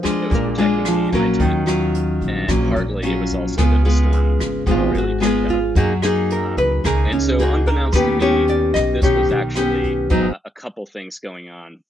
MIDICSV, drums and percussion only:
0, 0, Header, 1, 2, 480
1, 0, Start_track
1, 0, Key_signature, -6, "minor"
1, 0, Tempo, 543971
1, 1240, Time_signature, 4, 2, 24, 8
1, 9119, End_track
2, 0, Start_track
2, 0, Title_t, "Drums"
2, 38, Note_on_c, 9, 36, 23
2, 43, Note_on_c, 9, 37, 61
2, 43, Note_on_c, 9, 42, 25
2, 126, Note_off_c, 9, 36, 0
2, 131, Note_off_c, 9, 37, 0
2, 131, Note_off_c, 9, 42, 0
2, 275, Note_on_c, 9, 36, 63
2, 275, Note_on_c, 9, 42, 42
2, 363, Note_off_c, 9, 36, 0
2, 364, Note_off_c, 9, 42, 0
2, 519, Note_on_c, 9, 42, 29
2, 607, Note_off_c, 9, 42, 0
2, 751, Note_on_c, 9, 37, 61
2, 751, Note_on_c, 9, 42, 39
2, 839, Note_off_c, 9, 37, 0
2, 839, Note_off_c, 9, 42, 0
2, 992, Note_on_c, 9, 36, 22
2, 997, Note_on_c, 9, 42, 26
2, 1080, Note_off_c, 9, 36, 0
2, 1085, Note_off_c, 9, 42, 0
2, 1233, Note_on_c, 9, 36, 62
2, 1234, Note_on_c, 9, 42, 41
2, 1322, Note_off_c, 9, 36, 0
2, 1322, Note_off_c, 9, 42, 0
2, 1476, Note_on_c, 9, 37, 56
2, 1476, Note_on_c, 9, 42, 29
2, 1564, Note_off_c, 9, 37, 0
2, 1564, Note_off_c, 9, 42, 0
2, 1716, Note_on_c, 9, 42, 44
2, 1804, Note_off_c, 9, 42, 0
2, 1952, Note_on_c, 9, 36, 23
2, 1956, Note_on_c, 9, 42, 29
2, 2040, Note_off_c, 9, 36, 0
2, 2044, Note_off_c, 9, 42, 0
2, 2192, Note_on_c, 9, 36, 59
2, 2193, Note_on_c, 9, 37, 58
2, 2193, Note_on_c, 9, 42, 42
2, 2280, Note_off_c, 9, 36, 0
2, 2282, Note_off_c, 9, 37, 0
2, 2282, Note_off_c, 9, 42, 0
2, 2437, Note_on_c, 9, 42, 29
2, 2525, Note_off_c, 9, 42, 0
2, 2675, Note_on_c, 9, 42, 48
2, 2764, Note_off_c, 9, 42, 0
2, 2917, Note_on_c, 9, 36, 22
2, 2924, Note_on_c, 9, 42, 27
2, 3005, Note_off_c, 9, 36, 0
2, 3012, Note_off_c, 9, 42, 0
2, 3157, Note_on_c, 9, 36, 61
2, 3159, Note_on_c, 9, 37, 55
2, 3159, Note_on_c, 9, 42, 42
2, 3246, Note_off_c, 9, 36, 0
2, 3247, Note_off_c, 9, 37, 0
2, 3247, Note_off_c, 9, 42, 0
2, 3407, Note_on_c, 9, 42, 25
2, 3495, Note_off_c, 9, 42, 0
2, 3640, Note_on_c, 9, 42, 43
2, 3728, Note_off_c, 9, 42, 0
2, 3879, Note_on_c, 9, 36, 22
2, 3886, Note_on_c, 9, 37, 56
2, 3886, Note_on_c, 9, 42, 23
2, 3967, Note_off_c, 9, 36, 0
2, 3974, Note_off_c, 9, 37, 0
2, 3974, Note_off_c, 9, 42, 0
2, 4118, Note_on_c, 9, 36, 58
2, 4120, Note_on_c, 9, 42, 38
2, 4206, Note_off_c, 9, 36, 0
2, 4209, Note_off_c, 9, 42, 0
2, 4363, Note_on_c, 9, 42, 28
2, 4451, Note_off_c, 9, 42, 0
2, 4610, Note_on_c, 9, 37, 60
2, 4610, Note_on_c, 9, 42, 39
2, 4698, Note_off_c, 9, 37, 0
2, 4698, Note_off_c, 9, 42, 0
2, 4837, Note_on_c, 9, 36, 23
2, 4838, Note_on_c, 9, 42, 24
2, 4925, Note_off_c, 9, 36, 0
2, 4926, Note_off_c, 9, 42, 0
2, 5078, Note_on_c, 9, 36, 59
2, 5081, Note_on_c, 9, 42, 46
2, 5166, Note_off_c, 9, 36, 0
2, 5169, Note_off_c, 9, 42, 0
2, 5316, Note_on_c, 9, 37, 62
2, 5316, Note_on_c, 9, 42, 29
2, 5404, Note_off_c, 9, 37, 0
2, 5404, Note_off_c, 9, 42, 0
2, 5561, Note_on_c, 9, 42, 44
2, 5650, Note_off_c, 9, 42, 0
2, 5798, Note_on_c, 9, 36, 21
2, 5801, Note_on_c, 9, 42, 30
2, 5886, Note_off_c, 9, 36, 0
2, 5889, Note_off_c, 9, 42, 0
2, 6039, Note_on_c, 9, 36, 58
2, 6043, Note_on_c, 9, 37, 57
2, 6043, Note_on_c, 9, 42, 45
2, 6127, Note_off_c, 9, 36, 0
2, 6131, Note_off_c, 9, 37, 0
2, 6131, Note_off_c, 9, 42, 0
2, 6282, Note_on_c, 9, 42, 28
2, 6371, Note_off_c, 9, 42, 0
2, 6525, Note_on_c, 9, 42, 43
2, 6613, Note_off_c, 9, 42, 0
2, 6758, Note_on_c, 9, 36, 21
2, 6759, Note_on_c, 9, 42, 25
2, 6846, Note_off_c, 9, 36, 0
2, 6848, Note_off_c, 9, 42, 0
2, 6994, Note_on_c, 9, 37, 59
2, 6994, Note_on_c, 9, 42, 39
2, 6998, Note_on_c, 9, 36, 57
2, 7082, Note_off_c, 9, 37, 0
2, 7082, Note_off_c, 9, 42, 0
2, 7086, Note_off_c, 9, 36, 0
2, 7233, Note_on_c, 9, 42, 29
2, 7321, Note_off_c, 9, 42, 0
2, 7477, Note_on_c, 9, 42, 39
2, 7566, Note_off_c, 9, 42, 0
2, 7717, Note_on_c, 9, 36, 21
2, 7721, Note_on_c, 9, 37, 57
2, 7721, Note_on_c, 9, 42, 25
2, 7805, Note_off_c, 9, 36, 0
2, 7810, Note_off_c, 9, 37, 0
2, 7810, Note_off_c, 9, 42, 0
2, 7954, Note_on_c, 9, 42, 40
2, 7957, Note_on_c, 9, 36, 59
2, 8043, Note_off_c, 9, 42, 0
2, 8046, Note_off_c, 9, 36, 0
2, 8192, Note_on_c, 9, 42, 26
2, 8281, Note_off_c, 9, 42, 0
2, 8431, Note_on_c, 9, 37, 58
2, 8431, Note_on_c, 9, 42, 44
2, 8519, Note_off_c, 9, 37, 0
2, 8519, Note_off_c, 9, 42, 0
2, 8678, Note_on_c, 9, 36, 23
2, 8679, Note_on_c, 9, 42, 23
2, 8766, Note_off_c, 9, 36, 0
2, 8767, Note_off_c, 9, 42, 0
2, 8909, Note_on_c, 9, 42, 39
2, 8916, Note_on_c, 9, 36, 57
2, 8997, Note_off_c, 9, 42, 0
2, 9004, Note_off_c, 9, 36, 0
2, 9119, End_track
0, 0, End_of_file